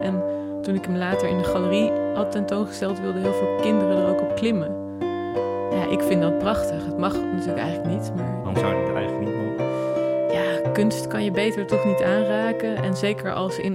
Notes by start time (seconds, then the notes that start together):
Already playing: D4 B4
0.06 G2
0.77 F4
1.11 G2 B4
1.48 D4
1.82 F4
2.18 G2
2.89 F4
3.23 G2 B4
3.59 D4
3.96 F4
4.30 G2
5.01 F4
5.34 G2 B4
5.71 D4
6.06 F4
6.41 G2
7.14 F4
7.48 G2
7.84 A2
8.18 B2
8.55 C3 G3 E4 A#4 C5
9.26 A#4
9.58 C3 D5
9.96 E4
10.29 A#4
10.65 C3
11.34 A#4
11.71 C3 C5
12.07 E4
12.42 A#4
12.77 C3
13.49 A#4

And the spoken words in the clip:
En toen ik hem later in de galerie had tentoongesteld... wilden heel veel kinderen er ook op klimmen. Ja, ik vind dat prachtig. Het mag natuurlijk eigenlijk niet, maar Waarom zou die eigenlijk niet mogen? ja, kunst kan je beter toch niet aanraken. En zeker als in